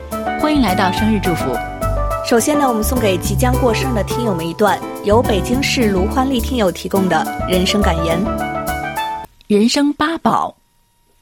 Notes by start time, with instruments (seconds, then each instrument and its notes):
Already playing: steel pan C5
0.11 nylon-string guitar A3 D4 A4, steel pan E5, shaker
0.25 nylon-string guitar A3 D4 F#4, steel pan F#5
0.40 steel pan E5, shaker
0.55 upright bass A1
0.67 upright bass A1, nylon-string guitar A3 D4 F#4, steel pan F#5, shaker
0.84 steel pan A5
0.97 upright bass G1, steel pan G5, shaker
1.24 nylon-string guitar B3 D4 G4, steel pan F#5, shaker
1.39 upright bass G1, nylon-string guitar B3 D4 G4, steel pan E5
1.54 steel pan F#5, shaker
1.81 upright bass G1, steel pan E5, shaker
1.97 steel pan D5
2.11 steel pan E5, shaker
2.39 nylon-string guitar B3 D4 G4, shaker
2.54 nylon-string guitar B3 D4 G4, steel pan D5
2.68 shaker
2.83 upright bass D2
2.95 upright bass A1, nylon-string guitar B3 D4 A4, steel pan C5, shaker
3.25 upright bass C2, shaker
3.52 nylon-string guitar C4 E4 G4, steel pan B4, shaker
3.68 upright bass C2, nylon-string guitar C4 E4 G4, steel pan A4, shaker
3.81 steel pan G4, shaker
4.10 upright bass C2, steel pan A4, shaker
4.24 steel pan B4, shaker
4.39 shaker
4.66 nylon-string guitar C4 E4 G4, shaker
4.81 nylon-string guitar C4 E4 A4, shaker
4.96 shaker
5.11 upright bass G2
5.23 upright bass C2, nylon-string guitar C4 E4 F#4, shaker
5.39 upright bass D2, shaker
5.53 upright bass D2, shaker
5.80 nylon-string guitar A3 D4 F#4, shaker
5.95 upright bass D2, nylon-string guitar A3 D4 E4
6.11 shaker
6.38 upright bass D2, shaker
6.67 shaker
6.95 nylon-string guitar A3 D4 E4, shaker
7.09 nylon-string guitar A3 D4 A4
7.25 steel pan F#5, shaker
7.39 upright bass A1, steel pan E5
7.52 upright bass D2, nylon-string guitar A3 D4 F#4, shaker
7.69 steel pan D5
7.82 upright bass D2, steel pan E5, shaker
7.98 steel pan D5
8.09 nylon-string guitar A3 D4 F#4, shaker
8.24 upright bass D2, nylon-string guitar A3 D4 E4, steel pan E5
8.38 steel pan F#5, shaker
8.55 steel pan E5
8.67 upright bass D2, steel pan F#5, shaker
8.83 steel pan G5
8.96 steel pan A5, shaker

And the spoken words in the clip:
欢迎来到生日祝福。首先呢，我们送给即将过生日的听友们一段由北京市卢欢丽听友提供的人生感言：人生八宝，